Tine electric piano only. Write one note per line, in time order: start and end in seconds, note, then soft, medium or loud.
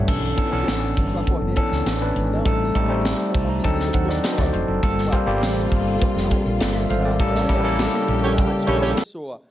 0.00 0.10 G3 medium
0.00 0.10 A3 medium
0.00 0.08 C#4 medium
0.00 0.10 E4 medium
0.00 0.22 G4 soft
0.00 0.08 A4 medium
0.00 0.22 C#5 medium
0.00 0.11 E5 medium
0.00 0.11 F#5 medium
0.00 0.11 G5 medium
0.00 0.10 A5 medium
0.07 0.27 E3 medium
0.07 0.27 B3 medium
0.07 0.27 C#4 medium
0.07 0.27 D4 medium
0.07 0.27 A4 medium
0.37 0.47 E3 medium
0.37 0.47 B3 medium
0.37 0.47 C#4 medium
0.37 0.47 D4 medium
0.37 0.47 A4 medium
0.52 1.18 E3 medium
0.52 1.19 B3 medium
0.52 1.19 C#4 medium
0.52 1.19 D4 medium
0.52 1.19 A4 medium
1.56 1.85 E3 medium
1.56 1.85 B3 medium
1.56 1.85 C#4 medium
1.56 1.85 D4 medium
1.56 1.85 A4 medium
2.00 2.29 E3 medium
2.00 2.29 B3 medium
2.00 2.29 C#4 medium
2.00 2.30 D4 medium
2.00 2.30 B4 medium
2.45 2.64 G3 medium
2.45 2.64 A3 medium
2.45 2.64 C4 medium
2.45 2.65 D#4 medium
2.45 2.65 A4 medium
2.75 2.85 G3 medium
2.75 2.85 A3 medium
2.75 2.85 C4 medium
2.75 2.85 D#4 medium
2.75 2.85 A4 medium
2.89 3.56 G3 medium
2.89 3.56 A3 medium
2.89 3.56 C4 medium
2.89 3.56 D#4 medium
2.89 3.56 C5 medium
3.34 3.48 A5 medium
3.49 3.63 A#5 medium
3.63 3.88 F#3 medium
3.63 3.88 C4 medium
3.63 3.88 D4 medium
3.63 3.88 D#4 medium
3.63 3.88 A4 medium
3.63 3.92 A5 medium
3.94 4.08 C5 medium
3.94 4.08 F#5 medium
4.09 4.23 A4 medium
4.09 4.23 D5 medium
4.09 4.22 D#5 medium
4.23 4.38 F#4 medium
4.23 4.38 C5 medium
4.23 4.79 D#5 medium
4.38 4.53 A4 medium
4.38 4.52 D5 medium
4.53 4.67 F#4 medium
4.53 4.67 C5 medium
4.68 4.97 D#4 medium
4.68 4.82 A4 medium
4.82 5.01 G3 medium
4.82 5.01 A#3 medium
4.82 5.02 C4 medium
4.82 5.02 F4 medium
4.82 5.02 A4 loud
5.12 5.21 G3 medium
5.12 5.22 A#3 medium
5.12 5.22 C4 medium
5.12 5.22 F4 medium
5.12 5.22 C5 medium
5.26 5.93 G3 medium
5.26 5.93 A#3 medium
5.26 5.93 C4 medium
5.26 5.93 F4 medium
5.26 5.93 G4 medium
6.60 6.75 A4 medium
6.60 6.74 D5 medium
6.75 6.90 A#4 medium
6.75 6.89 E5 medium
6.90 7.04 C5 medium
6.90 7.04 F5 medium
7.05 7.19 A4 medium
7.05 7.33 D5 medium
7.19 7.38 G3 medium
7.19 7.38 A#3 medium
7.19 7.39 C#4 medium
7.19 7.39 E4 medium
7.19 7.39 A4 medium
7.49 7.59 G3 medium
7.49 7.59 A#3 medium
7.49 7.59 C#4 medium
7.49 7.59 E4 medium
7.49 7.59 A4 medium
7.63 8.30 G3 medium
7.63 8.30 A#3 medium
7.63 8.30 C#4 medium
7.63 8.30 E4 medium
7.63 8.30 A4 medium
8.67 8.96 G3 medium
8.67 8.96 A#3 medium
8.67 8.96 C#4 medium
8.67 8.96 E4 medium
8.67 8.96 A4 medium